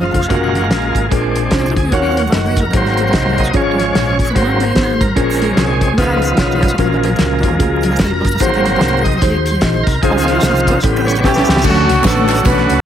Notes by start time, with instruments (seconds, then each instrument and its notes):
Already playing: fingered electric bass F#1, tonewheel organ F3, tine electric piano C#4 F4 G#4 C5
0.03 tonewheel organ F4
0.14 fingered electric bass F1, kick, closed hi-hat
0.28 fingered electric bass F#1, tonewheel organ G#3 A#3 F4 F#4, tine electric piano C#4 F4 F#4 A#4, kick, closed hi-hat
0.55 closed hi-hat
0.71 fingered electric bass A#1, tine electric piano C#4 F4 F#4 A#4, snare, closed hi-hat
0.95 fingered electric bass G#1, kick, closed hi-hat
1.09 fingered electric bass A#1, tine electric piano A#2 D4 F4 G#4 A#4, tonewheel organ G#3 C4 D4, kick, closed hi-hat
1.36 closed hi-hat
1.51 fingered electric bass C2, tine electric piano D4 F4 G#4 C5, kick, snare, closed hi-hat
1.76 fingered electric bass D2, tonewheel organ G#4, kick, closed hi-hat
1.92 fingered electric bass D#2, tine electric piano D#3 D#4 F#4 A#4 C#5, tonewheel organ F#3 C#4 F4 F#4, kick, closed hi-hat
2.17 closed hi-hat
2.32 fingered electric bass F#1, tine electric piano D#4 F#4 A#4 D#5, snare, closed hi-hat
2.57 tonewheel organ A#4, kick, closed hi-hat
2.73 fingered electric bass G#1, tine electric piano G#2 D#4 F#4 G#4 C5, tonewheel organ F#3 A#3 C4 C5, kick, closed hi-hat
2.85 snare
2.97 closed hi-hat
3.13 fingered electric bass C2, tine electric piano D#4 F#4 G#4 D#5, kick, snare, closed hi-hat
3.38 tonewheel organ D#5, kick, closed hi-hat
3.54 fingered electric bass G#1, tine electric piano G#2 C#4 F4 G#4 C#5, tonewheel organ F3 G#3 C#4 C#5, kick, closed hi-hat
3.79 snare, closed hi-hat
3.95 fingered electric bass A#1, tine electric piano C#4 F4 G#4 C#5, snare, closed hi-hat
4.19 tonewheel organ C#5, kick, closed hi-hat
4.30 tonewheel organ B4
4.35 fingered electric bass G#1, tine electric piano G#2 D#4 F#4 G#4 C5, tonewheel organ F#3 A#3 C4 C5, kick, closed hi-hat
4.60 closed hi-hat
4.75 fingered electric bass G#1, tine electric piano D#4 F#4 G#4 C5, kick, snare, closed hi-hat
5.01 tonewheel organ A#4, kick, closed hi-hat
5.16 fingered electric bass A#1, tine electric piano A#2 C#4 F4 G#4 A#4, tonewheel organ G#3 C4 C#4, kick, closed hi-hat
5.42 closed hi-hat
5.57 fingered electric bass C2, tine electric piano C#4 F4 G#4 A#4, tonewheel organ G#4, snare, closed hi-hat
5.81 kick, closed hi-hat
5.97 fingered electric bass C#2, tine electric piano C#3 C#4 F4 G#4 B4, tonewheel organ D#3 F3 B3 F4, kick, closed hi-hat
6.22 closed hi-hat
6.37 fingered electric bass B1, tine electric piano C#4 F4 G#4 C#5, kick, snare, closed hi-hat
6.63 kick, closed hi-hat
6.78 fingered electric bass A#1, tine electric piano A#2 C#4 F4 F#4 A#4, tonewheel organ F3 G#3 A#3, kick, closed hi-hat
7.03 closed hi-hat
7.19 fingered electric bass C#2, tine electric piano C#4 F4 F#4 A#4, snare, closed hi-hat
7.43 fingered electric bass D#2, kick, closed hi-hat
7.59 fingered electric bass C#2, tine electric piano C#4 F4 F#4 G#4, kick, closed hi-hat
7.83 tonewheel organ F3 G#3 A#3, closed hi-hat
7.99 fingered electric bass F1, tine electric piano C#4 F4 F#4 A#4, tonewheel organ A#4, kick, snare, closed hi-hat
8.25 fingered electric bass F#1, kick, closed hi-hat
8.40 fingered electric bass G#1, tine electric piano G#2 D#4 F#4 G#4 C5, tonewheel organ F#3 A#3 C4 C5, kick, closed hi-hat
8.65 tonewheel organ C5, snare, closed hi-hat
8.81 fingered electric bass C2, tine electric piano D#4 F#4 G#4 A#4, snare, closed hi-hat
9.04 tonewheel organ D#5, kick, closed hi-hat
9.19 fingered electric bass D#2, tine electric piano D#4 F#4 G#4 C5, tonewheel organ C5, kick, closed hi-hat
9.46 closed hi-hat
9.61 fingered electric bass A#1, tine electric piano D#4 F#4 G#4 D#5, kick, snare, closed hi-hat
9.83 fingered electric bass C2, tonewheel organ A#4, kick, closed hi-hat
10.02 fingered electric bass C#2, tine electric piano C#3 C#4 F4 G#4 C5, tonewheel organ D#3 F3 C4 G#4, kick, closed hi-hat
10.19 tonewheel organ G#4
10.25 tonewheel organ F4, snare, closed hi-hat
10.43 fingered electric bass C2, tine electric piano C#4 F4 G#4 C5, snare, closed hi-hat
10.67 kick, closed hi-hat
10.83 fingered electric bass A1, tine electric piano A2 C#4 E4 G4 A4, tonewheel organ C#3 G3 B3, kick, closed hi-hat
11.06 tonewheel organ C#5, closed hi-hat
11.24 fingered electric bass B1, tine electric piano C#4 E4 G4 B4, horn section C#4 E4 G4, tonewheel organ A4, kick, snare
11.36 snare
11.48 fingered electric bass C#2, snare
11.56 snare
11.63 fingered electric bass D2, tine electric piano D3 A3 C#4 D4 F#4 A4, tonewheel organ D3 F#3 A3 C#4 F#4, horn section A3 C#4 F#4, kick, crash, tambourine
11.88 fingered electric bass C#2, snare, closed hi-hat, tambourine
12.04 fingered electric bass A1, tine electric piano A3 C#4 D4 F#4 B4, horn section C#4 F#4 A4, kick, snare, clap, closed hi-hat, tambourine
12.29 clap, closed hi-hat, tambourine
12.45 fingered electric bass B1, tine electric piano A3 C#4 D4 F#4 B4, horn section F#4 B4, kick, closed hi-hat, tambourine
12.57 snare
12.70 fingered electric bass C#2, closed hi-hat, tambourine